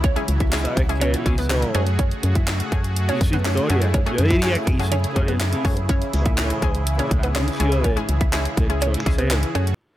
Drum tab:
HH |xxxxxxxxxxxxxxxx|xxxxxxxxxxxxxxxx|xxxxxxxxxxxxxxox|xxxxxxxxxxxxxxxx|
CP |----x-------x---|----x-------x---|----x-------x---|----x-------x---|
SD |----o-------o---|----o-------o---|----o-------o---|----o-------o---|
BD |o--o--o---o-----|o--o--o---o-----|o--o--o---o---o-|o--o--o---o-----|

HH |xxxxxxxxxxxxxxxx|
CP |----x-------x---|
SD |----o-------o---|
BD |o--o--o---o-----|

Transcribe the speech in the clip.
tú sabes que él hizo hizo historia. Yo diría que hizo historia el tipo con lo con el anuncio del, del Choliseo.